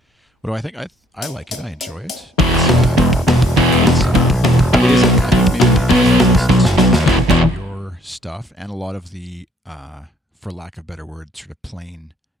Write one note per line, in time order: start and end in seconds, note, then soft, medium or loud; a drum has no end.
1.22 closed hi-hat medium
1.51 closed hi-hat medium
1.81 closed hi-hat medium
2.10 closed hi-hat medium
2.39 2.50 E1 medium
2.39 2.66 E2 medium
2.39 2.67 B2 medium
2.39 2.68 E3 loud
2.39 kick loud
2.39 open hi-hat medium
2.53 2.64 E1 medium
2.53 open hi-hat medium
2.67 2.79 E1 medium
2.67 2.81 E2 medium
2.67 2.82 B2 medium
2.67 snare medium
2.67 open hi-hat medium
2.83 2.94 E1 medium
2.83 kick medium
2.83 open hi-hat medium
2.98 3.20 E1 medium
2.98 3.11 E2 medium
2.98 3.11 B2 medium
2.98 kick loud
2.98 open hi-hat medium
3.13 kick medium
3.13 open hi-hat medium
3.27 3.38 E1 medium
3.27 3.40 E2 medium
3.27 3.40 B2 medium
3.27 snare loud
3.27 open hi-hat medium
3.42 3.53 E1 medium
3.42 kick medium
3.42 open hi-hat medium
3.57 3.68 E1 medium
3.57 3.85 E2 medium
3.57 3.85 B2 loud
3.57 3.85 E3 loud
3.57 kick loud
3.57 open hi-hat medium
3.72 3.83 E1 medium
3.72 open hi-hat medium
3.87 3.97 E1 medium
3.87 3.99 E2 medium
3.87 3.99 B2 medium
3.87 snare loud
3.87 open hi-hat medium
4.01 4.11 E1 medium
4.01 kick medium
4.01 open hi-hat medium
4.15 4.26 E1 medium
4.15 4.28 E2 medium
4.15 4.28 B2 medium
4.15 kick medium
4.15 open hi-hat medium
4.30 4.41 B1 medium
4.30 kick medium
4.30 open hi-hat medium
4.44 4.55 E1 medium
4.44 4.57 E2 medium
4.44 4.57 B2 medium
4.44 snare loud
4.44 open hi-hat medium
4.59 4.74 E1 medium
4.59 kick medium
4.59 open hi-hat medium
4.73 4.85 B1 medium
4.73 5.01 B2 medium
4.73 5.01 F#3 medium
4.73 5.02 B3 loud
4.73 kick loud
4.73 open hi-hat medium
4.88 4.99 B1 medium
4.88 open hi-hat medium
5.02 5.13 B1 medium
5.02 5.15 B2 medium
5.02 5.16 F#3 medium
5.02 snare loud
5.02 open hi-hat medium
5.18 5.28 B1 medium
5.18 kick medium
5.18 open hi-hat medium
5.32 5.54 B1 medium
5.32 5.45 B2 medium
5.32 5.45 F#3 medium
5.32 kick medium
5.32 open hi-hat medium
5.46 kick medium
5.46 open hi-hat medium
5.60 5.72 B1 medium
5.60 5.73 B2 medium
5.60 5.74 F#3 medium
5.60 snare loud
5.60 open hi-hat medium
5.76 5.87 B1 medium
5.76 kick medium
5.76 open hi-hat medium
5.89 6.01 B1 medium
5.89 6.18 B2 loud
5.89 6.18 F#3 medium
5.89 6.18 B3 loud
5.89 kick loud
5.89 open hi-hat medium
6.05 6.16 B1 medium
6.05 open hi-hat medium
6.19 6.31 B1 medium
6.19 6.32 B2 medium
6.19 6.33 F#3 medium
6.19 snare loud
6.19 open hi-hat medium
6.35 6.46 B1 medium
6.35 kick medium
6.35 open hi-hat medium
6.49 6.60 B1 medium
6.49 6.62 B2 medium
6.49 6.63 F#3 medium
6.49 kick medium
6.49 snare medium
6.64 6.75 F#1 medium
6.64 snare medium
6.78 6.89 B1 medium
6.78 6.91 B2 medium
6.78 6.91 F#3 medium
6.78 snare medium
6.93 7.04 D#2 medium
6.93 snare medium
7.06 7.16 E1 medium
7.06 7.15 E2 medium
7.06 7.16 B2 medium
7.06 7.16 E3 loud
7.06 kick loud
7.06 snare medium
7.30 7.43 E1 loud
7.30 7.41 E2 medium
7.30 7.42 B2 medium
7.30 7.42 E3 loud
7.30 kick loud
7.30 crash medium